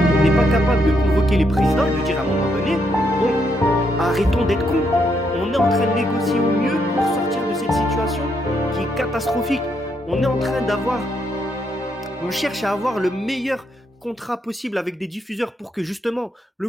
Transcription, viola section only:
0.00 1.32 D#4 soft
0.00 1.32 G4 medium
1.56 2.21 D#3 soft
1.56 2.21 D#4 soft
2.25 2.59 G3 soft
2.25 2.93 D4 soft
2.59 2.92 F3 soft
2.92 3.60 D#3 soft
2.92 3.59 C4 soft
3.60 4.25 D3 soft
3.60 3.92 D4 soft
3.93 5.55 F4 soft
4.26 4.58 D3 soft
4.59 4.92 D#3 soft
4.92 5.58 F3 soft
5.58 6.25 D3 soft
5.58 6.25 D4 soft
6.26 6.62 G3 soft
6.26 6.95 D4 soft
6.61 6.96 F3 soft
6.96 7.67 D3 soft
6.96 7.67 F4 soft
7.68 8.05 D3 soft
7.68 8.43 F4 soft
8.06 8.45 D#4 soft
8.44 8.84 F3 soft
8.44 9.25 D4 soft
8.83 9.22 D3 soft
9.24 9.85 D3 soft
9.24 9.86 F4 soft
10.11 13.07 G3 soft
10.11 13.07 D#4 soft

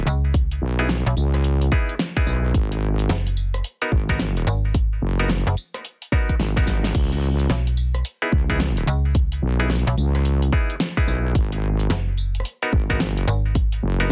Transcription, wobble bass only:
0.62 1.04 B1 loud
1.17 1.70 C#2 medium
2.27 2.53 B1 loud
2.54 3.08 G#1 loud
3.92 4.45 G#1 medium
5.02 5.44 F#1 loud
6.39 6.93 G#1 loud
6.95 7.48 C#2 loud
8.32 8.86 C#2 loud
9.42 9.84 B1 loud
9.97 10.51 C#2 loud
11.07 11.33 B1 loud
11.35 11.88 G#1 loud
12.73 13.26 G#1 medium
13.83 14.12 F#1 loud

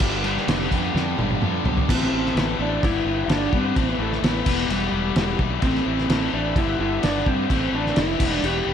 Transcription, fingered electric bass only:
0.01 0.37 G1 medium
0.48 0.66 F1 medium
0.72 0.90 F2 medium
0.95 1.13 F2 loud
1.18 1.36 G1 medium
1.42 1.60 F2 medium
1.64 1.82 B1 medium
1.89 2.07 A1 loud
2.12 2.30 A1 medium
2.35 2.54 A1 medium
2.59 2.77 A1 loud
2.83 3.01 G1 loud
3.05 3.24 G1 medium
3.28 3.47 G1 medium
3.52 3.71 G2 medium
3.77 3.95 A1 loud
3.98 4.17 A1 loud
4.22 4.41 A1 medium
4.46 4.64 E1 medium
4.69 4.87 E1 loud
4.92 5.11 E1 medium
5.16 5.34 E1 medium
5.40 5.58 B1 medium
5.63 5.81 A1 loud
5.86 6.05 A1 medium
6.09 6.28 A1 loud
6.33 6.52 A1 medium
6.55 6.74 G1 loud
6.79 6.98 G1 medium
7.04 7.22 G1 medium
7.26 7.45 G2 medium
7.50 7.68 A1 medium
7.73 7.91 A1 medium
7.97 8.15 F1 medium
8.20 8.38 E1 medium
8.43 8.62 E1 loud
8.67 8.73 E1 medium

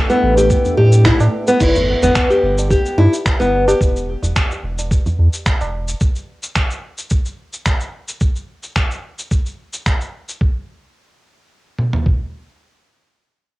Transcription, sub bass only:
0.23 0.57 A1 loud
0.78 1.12 A2 medium
1.20 1.28 A2 medium
1.61 1.95 G1 loud
2.02 2.11 G1 medium
2.43 2.77 G1 loud
2.98 3.08 G2 loud
3.40 3.74 G1 loud
3.81 4.15 E1 medium
4.23 4.31 E1 medium
4.63 4.97 E1 medium
5.18 5.28 E2 medium
5.61 5.94 E1 loud

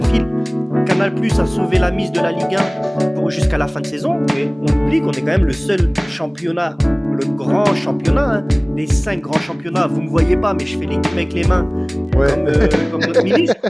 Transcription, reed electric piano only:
0.01 0.60 D3 loud
0.01 0.60 A3 loud
0.01 0.61 B3 loud
0.05 0.62 E4 medium
0.05 0.63 F#4 loud
0.70 1.23 D3 medium
0.70 1.23 A3 medium
0.70 1.24 B3 medium
0.75 1.25 E4 medium
0.75 1.26 F#4 medium
1.28 2.79 D3 medium
1.28 2.80 A3 medium
1.28 2.80 B3 medium
1.28 1.55 A5 medium
1.33 2.81 E4 medium
1.33 1.41 G#4 medium
1.41 2.20 A4 medium
1.59 1.73 F#5 medium
1.74 2.13 E5 medium
2.18 2.42 C#5 medium
2.18 2.41 D5 medium
2.18 2.42 A5 medium
2.43 2.58 A4 medium
2.43 2.57 F#5 medium
2.59 2.83 E5 medium
2.84 3.00 F#4 medium
2.84 3.38 D5 medium
2.95 3.89 D3 medium
2.95 3.90 A3 medium
2.95 3.91 C#5 medium
2.99 3.92 D4 medium
2.99 3.92 F#4 medium
4.08 4.61 D3 medium
4.08 4.62 A3 medium
4.08 4.63 C#4 medium
4.13 4.63 D4 medium
4.13 4.64 A4 medium
4.66 6.17 D3 medium
4.66 6.18 A3 medium
4.66 6.18 C#4 medium
4.71 6.19 D4 medium
4.71 6.20 A4 loud
6.78 7.37 D3 medium
6.78 7.37 A3 medium
6.78 7.38 C#4 medium
6.83 7.39 D4 medium
6.83 7.40 E4 loud
7.45 7.98 D3 medium
7.45 7.99 A3 medium
7.45 8.00 C#4 medium
7.50 8.01 D4 medium
7.50 8.02 F#4 medium
8.04 9.55 D3 medium
8.04 9.55 A3 medium
8.04 9.56 C#4 medium
8.08 9.57 D4 medium
8.08 9.58 A4 medium
9.73 10.12 D3 medium
9.73 10.13 A3 medium
9.73 10.14 C#4 medium
9.78 10.15 D4 medium
9.78 10.15 E4 medium
10.16 10.74 E2 medium
10.16 10.75 G3 medium
10.16 10.76 B3 medium
10.20 10.77 D4 medium
10.20 10.77 F#4 loud
10.83 11.37 E2 medium
10.83 11.37 G3 medium
10.83 11.38 B3 medium
10.88 11.39 D4 medium
10.88 11.40 A4 medium
11.42 12.70 E2 medium
11.42 12.70 G3 medium
11.42 12.71 B3 medium
11.47 11.88 D4 medium
11.47 11.89 F#4 medium
12.13 12.29 E4 medium
12.13 12.29 C#5 medium
12.30 12.55 F#4 medium
12.30 12.55 D5 medium
12.55 12.96 D4 medium
12.55 12.96 B4 medium
12.69 13.46 A2 medium
12.69 13.47 G3 medium
12.69 13.48 B3 medium
12.74 13.48 C#4 medium
12.74 13.49 E4 loud

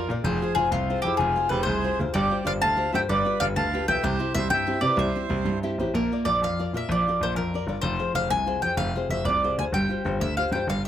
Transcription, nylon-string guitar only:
0.10 0.22 F4 soft
0.10 0.23 A#4 soft
0.10 0.22 D5 soft
0.26 0.56 F3 medium
0.42 0.57 F4 soft
0.42 0.57 G#4 soft
0.42 0.57 C5 soft
0.58 0.83 F4 medium
0.58 0.83 G#4 soft
0.58 0.83 C5 soft
0.74 1.04 C3 medium
0.90 1.05 F4 soft
0.90 1.04 G#4 soft
0.90 1.05 C5 medium
1.05 1.31 F4 soft
1.05 1.30 G#4 soft
1.05 1.31 C5 medium
1.20 1.51 C3 medium
1.36 1.51 F4 medium
1.36 1.51 G#4 soft
1.36 1.51 C5 soft
1.52 1.77 F4 soft
1.52 1.77 G#4 soft
1.52 1.77 C5 soft
1.69 1.99 C3 medium
1.84 1.99 F4 medium
1.84 1.99 G#4 soft
1.84 2.00 C5 medium
2.00 2.12 F4 soft
2.00 2.12 G#4 soft
2.00 2.13 C5 soft
2.15 2.46 G3 medium
2.30 2.43 F4 soft
2.30 2.44 G4 soft
2.30 2.44 C5 soft
2.44 2.71 F4 soft
2.44 2.71 G4 soft
2.44 2.72 C5 soft
2.62 2.93 D3 medium
2.76 2.91 F4 medium
2.76 2.92 G4 soft
2.76 2.93 C5 medium
2.92 3.06 F4 soft
2.92 3.06 G4 soft
2.92 3.06 C5 medium
3.10 3.41 G3 medium
3.25 3.40 F4 soft
3.25 3.40 G4 soft
3.25 3.41 B4 medium
3.41 3.67 F4 soft
3.41 3.67 G4 soft
3.41 3.67 B4 medium
3.57 3.88 D3 medium
3.73 3.87 F4 soft
3.73 3.88 G4 soft
3.73 3.88 B4 medium
3.88 4.01 F4 soft
3.88 4.01 G4 soft
3.88 4.01 B4 medium
4.03 4.34 C3 medium
4.19 4.36 C4 soft
4.19 4.35 E4 soft
4.19 4.36 G4 medium
4.36 4.62 C4 soft
4.36 4.61 E4 soft
4.36 4.62 G4 soft
4.51 4.82 G3 medium
4.67 4.80 C4 medium
4.67 4.80 E4 soft
4.67 4.81 G4 medium
4.81 5.07 C4 soft
4.81 5.08 E4 soft
4.81 5.08 G4 soft
4.97 5.29 G3 medium
5.16 5.28 C4 soft
5.16 5.28 E4 soft
5.16 5.29 G4 soft
5.29 5.55 C4 soft
5.29 5.56 E4 soft
5.29 5.56 G4 medium
5.46 5.77 G3 medium
5.63 5.79 C4 medium
5.63 5.79 E4 soft
5.63 5.79 G4 medium
5.63 5.77 E5 medium
5.79 5.92 C4 soft
5.79 5.92 E4 soft
5.79 5.92 G4 medium
5.79 5.93 C5 medium
5.95 6.25 A#3 medium
6.12 6.25 F4 soft
6.12 6.25 A#4 soft
6.12 6.26 D5 soft
6.26 6.52 F4 soft
6.26 6.52 A#4 soft
6.26 6.53 D5 soft
6.43 6.73 F3 medium
6.59 6.73 F4 soft
6.59 6.74 A#4 soft
6.59 6.74 D5 medium
6.74 6.99 F4 soft
6.74 7.00 A#4 soft
6.74 7.00 D5 soft
6.92 7.21 F3 medium
7.08 7.21 F4 soft
7.08 7.22 A#4 soft
7.08 7.22 D5 soft
7.22 7.47 F4 soft
7.22 7.48 A#4 soft
7.22 7.48 D5 soft
7.38 7.68 F3 medium
7.54 7.67 F4 soft
7.54 7.68 A#4 soft
7.54 7.68 D5 medium
7.68 7.81 F4 soft
7.68 7.81 A#4 soft
7.68 7.81 D5 soft
7.84 8.15 F3 medium
7.99 8.14 F4 soft
7.99 8.14 G#4 soft
7.99 8.14 C5 soft
8.15 8.41 F4 soft
8.15 8.41 G#4 soft
8.15 8.41 C5 medium
8.31 8.62 C3 medium
8.46 8.63 F4 soft
8.46 8.63 G#4 soft
8.46 8.63 C5 medium
8.64 8.89 F4 soft
8.64 8.89 G#4 soft
8.64 8.89 C5 medium
8.80 9.10 C3 medium
8.96 9.11 F4 soft
8.96 9.11 G#4 soft
8.96 9.11 C5 soft
9.12 9.37 F4 soft
9.12 9.37 G#4 soft
9.12 9.37 C5 soft
9.29 9.58 C3 medium
9.44 9.59 F4 soft
9.44 9.59 G#4 soft
9.44 9.59 C5 medium
9.60 9.71 F4 soft
9.60 9.71 G#4 soft
9.60 9.72 C5 soft
9.75 10.05 G3 medium
9.89 10.03 F4 soft
9.89 10.04 G4 soft
9.89 10.05 C5 soft
10.05 10.30 F4 soft
10.05 10.31 G4 soft
10.05 10.31 C5 soft
10.21 10.52 D3 soft
10.38 10.54 F4 soft
10.38 10.53 G4 soft
10.38 10.54 C5 soft
10.55 10.66 F4 soft
10.55 10.66 G4 soft
10.55 10.66 C5 medium
10.69 10.87 G3 medium

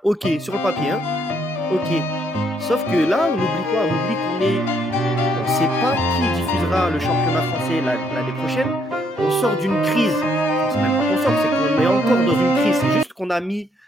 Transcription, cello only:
0.23 0.68 C3 soft
0.77 1.21 D3 soft
1.30 1.74 D#3 soft
1.82 2.26 D#3 soft
2.35 2.78 G#2 soft
2.86 3.30 A#2 soft
3.38 3.82 C3 soft
3.90 4.33 C3 soft
4.42 4.87 A#2 soft
4.93 5.38 B2 soft
5.44 5.90 C3 soft
5.97 6.42 F2 soft
6.48 6.95 F2 soft
7.01 7.49 B2 soft
7.56 8.04 C3 soft
8.10 8.58 C3 soft
8.65 9.09 C3 soft
9.18 9.62 D3 soft
9.70 10.14 D#3 soft
10.23 10.66 D#3 soft
10.74 11.17 G#2 medium
11.26 11.69 A#2 medium
11.78 12.22 C3 medium
12.31 12.73 C3 medium
12.82 13.03 C3 medium

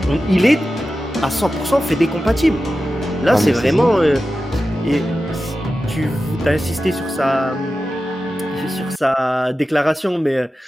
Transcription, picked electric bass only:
0.03 0.37 D2 loud
0.41 0.75 A2 medium
0.77 1.12 D2 medium
1.15 1.50 D2 loud
1.52 1.86 D2 medium
1.90 2.24 D2 medium
2.27 2.62 F1 loud
2.65 2.99 C2 medium
3.02 3.37 F1 medium
3.40 3.74 F1 loud
3.78 4.12 F1 loud
4.15 4.49 G#1 loud
4.52 4.86 A1 loud
4.91 5.24 E2 medium
5.28 5.62 A1 medium
5.65 5.99 A1 medium
6.02 6.36 A1 medium
6.40 6.74 F1 medium

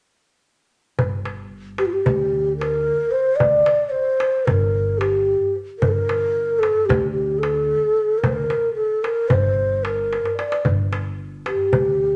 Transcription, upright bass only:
0.99 1.83 G1 medium
2.06 2.90 D2 medium
3.41 3.62 D2 medium
4.48 5.32 G1 medium
5.82 6.66 G1 medium
6.89 7.73 D2 medium
8.23 8.44 D2 medium
9.31 10.15 G1 medium
10.65 11.49 G1 medium
11.73 12.16 D2 medium

